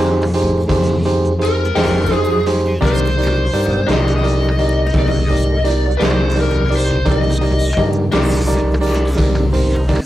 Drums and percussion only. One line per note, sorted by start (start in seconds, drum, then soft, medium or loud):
0.34 closed hi-hat medium
0.69 kick loud
0.69 closed hi-hat medium
1.06 closed hi-hat medium
1.41 closed hi-hat medium
1.76 snare medium
1.76 closed hi-hat medium
2.11 closed hi-hat medium
2.47 closed hi-hat medium
2.82 kick loud
2.82 closed hi-hat medium
3.18 closed hi-hat medium
3.53 closed hi-hat medium
3.88 snare medium
3.88 closed hi-hat medium
4.24 closed hi-hat medium
4.59 closed hi-hat soft
4.94 kick loud
4.94 closed hi-hat medium
5.29 closed hi-hat soft
5.65 closed hi-hat medium
6.00 snare loud
6.00 closed hi-hat medium
6.36 closed hi-hat medium
6.72 closed hi-hat medium
7.06 kick loud
7.06 closed hi-hat medium
7.41 closed hi-hat medium
7.77 kick medium
7.77 closed hi-hat medium
8.12 snare medium
8.12 closed hi-hat medium
8.48 closed hi-hat medium
8.83 snare soft
8.83 closed hi-hat medium
9.18 kick loud
9.18 closed hi-hat medium
9.53 closed hi-hat medium
9.89 kick medium
9.89 closed hi-hat medium